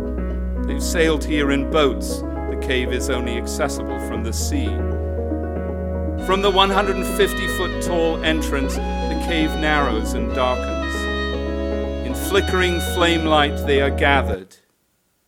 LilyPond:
<<
  \new Staff \with { instrumentName = "Violin" } { \time 4/4 \key cis \dorian \tempo 4 = 117 r1 | r1 | r1 | fis''4 e''4 dis''4 cis''4 |
b'8 b'8 gis''4 fis''4. r8 | e''4 dis''4 cis''4. fis''8~ | fis''2. r4 | }
  \new Staff \with { instrumentName = "Synth arpeggio sound" } { \time 4/4 \key cis \dorian r16 gis'16 gis'16 r16 b'16 dis'16 r16 gis'16 gis'16 r16 b'16 dis'16 r16 gis'16 gis'16 r16 | b'16 dis'16 r16 gis'16 gis'16 r16 b'16 dis'16 r16 gis'16 gis'16 r16 b'16 dis'16 r16 gis'16 | gis'16 r16 ais'16 dis'16 r16 gis'16 gis'16 r16 ais'16 dis'16 r16 gis'16 gis'16 r16 ais'16 dis'16 | r16 gis'16 gis'16 r16 b'16 dis'16 r16 gis'16 gis'16 r16 b'16 dis'16 r16 gis'16 gis'16 r16 |
b'16 dis'16 r16 gis'16 gis'16 r16 b'16 dis'16 r16 gis'16 gis'16 r16 b'16 dis'16 r16 gis'16 | gis'16 r16 b'16 dis'16 r16 gis'16 gis'16 r16 b'16 dis'16 r16 gis'16 gis'16 r16 b'16 dis'16 | r16 gis'16 gis'16 r16 ais'16 dis'16 r16 gis'16 gis'16 r16 gis'16 dis''16 r16 gis'16 gis'16 gis'16 | }
  \new Staff \with { instrumentName = "Upright piano" } { \time 4/4 \key cis \dorian dis'16 fis16 fis16 r16 b16 cis'16 dis'16 fis16 fis16 r16 b16 cis'16 dis'16 fis16 fis16 r16 | cis'16 e'16 gis'16 gis16 gis16 r16 cis'16 e'16 gis'16 gis16 gis16 r16 cis'16 e'16 gis'16 gis16 | fis16 r16 ais16 dis'16 fis'16 fis16 fis16 r16 ais16 dis'16 fis'16 fis16 fis16 r16 ais16 dis'16 | b16 fis16 fis16 r16 gis16 b16 b16 fis16 fis16 r16 gis16 b16 b16 fis16 fis16 r16 |
b16 cis'16 cis'16 fis16 fis16 r16 b16 cis'16 cis'16 fis16 fis16 r16 b16 cis'16 cis'16 fis16 | gis16 r16 cis'16 e'16 e'16 gis16 gis16 r16 cis'16 e'16 e'16 gis16 gis16 r16 cis'16 e'16 | dis'16 fis16 fis16 r16 ais16 dis'16 dis'16 fis16 fis16 r16 ais16 fis'16 fis'16 ais16 fis16 r16 | }
  \new Staff \with { instrumentName = "Detuned saw bass" } { \clef bass \time 4/4 \key cis \dorian b,,1 | cis,1 | dis,1 | gis,,1 |
b,,1 | cis,1 | dis,1 | }
>>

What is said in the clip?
They've sailed here in boats. The cave is only accessible from the sea. From the 150 foot tall entrance, the cave narrows and darkens. In flickering flame light, they are gathered.